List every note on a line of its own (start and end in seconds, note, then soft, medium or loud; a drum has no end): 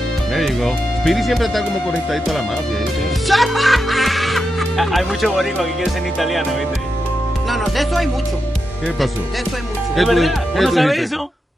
0.00 0.44 A1 loud
0.00 1.34 C4 medium
0.00 2.99 C4 medium
0.00 1.34 D4 medium
0.00 2.99 D4 medium
0.00 1.33 F4 medium
0.00 0.18 C5 medium
0.18 0.48 D5 medium
0.18 kick medium
0.18 ride medium
0.47 1.33 A1 loud
0.47 2.24 F5 loud
0.47 snare loud
0.47 ride medium
0.77 ride medium
1.07 ride medium
1.35 2.23 D2 medium
1.35 3.14 D4 medium
1.35 3.14 F4 medium
1.35 3.14 C5 medium
1.35 kick loud
1.35 ride medium
1.66 ride medium
1.96 ride medium
2.26 3.13 D2 loud
2.26 2.57 F5 medium
2.26 snare loud
2.26 ride medium
2.57 2.87 D5 loud
2.57 ride medium
2.86 3.16 C5 loud
2.86 snare soft
2.86 ride medium
3.15 4.02 A1 medium
3.15 4.94 A#3 medium
3.15 4.94 C#4 medium
3.15 4.94 G4 medium
3.15 4.93 A4 loud
3.15 kick loud
3.15 ride medium
3.46 ride medium
3.76 kick medium
3.76 ride medium
4.06 4.92 E2 loud
4.06 snare loud
4.06 ride medium
4.36 ride medium
4.66 ride medium
4.95 5.82 D2 medium
4.95 8.52 C4 medium
4.95 8.52 D4 medium
4.95 8.52 E4 medium
4.95 8.53 F4 medium
4.95 5.26 C5 medium
4.95 5.26 F5 medium
4.95 kick loud
4.95 crash medium
5.26 5.55 C5 medium
5.26 5.56 F5 medium
5.26 ride medium
5.56 5.85 C5 medium
5.56 5.86 F5 medium
5.56 ride medium
5.85 6.73 D2 medium
5.85 6.16 A4 medium
5.85 snare loud
5.85 ride medium
5.89 6.16 D5 medium
6.15 6.45 A4 medium
6.15 6.45 D5 medium
6.15 ride medium
6.45 6.74 A4 medium
6.45 6.76 D5 medium
6.45 snare soft
6.45 ride medium
6.75 7.62 A1 medium
6.75 7.04 G4 medium
6.75 7.04 C5 medium
6.75 kick loud
6.75 ride medium
7.05 7.33 G4 medium
7.05 7.35 C5 medium
7.05 ride soft
7.35 7.64 G4 medium
7.35 7.65 C5 medium
7.35 kick medium
7.35 ride medium
7.65 8.53 A1 loud
7.65 9.42 D5 medium
7.65 snare loud
7.65 ride medium
7.96 ride medium
8.25 ride medium
8.55 9.42 G1 medium
8.55 10.74 A#3 medium
8.55 10.74 F4 medium
8.55 10.74 G4 medium
8.55 10.74 A4 medium
8.55 kick loud
8.55 ride medium
8.86 ride medium
9.16 ride medium
9.45 10.32 G1 medium
9.45 snare loud
9.45 ride medium
9.75 10.06 G5 loud
9.75 ride medium
10.06 10.36 F5 medium
10.06 ride medium
10.36 10.74 D2 medium
10.36 10.66 D5 medium
10.36 kick loud
10.36 ride medium
10.66 10.74 C5 medium
10.66 ride medium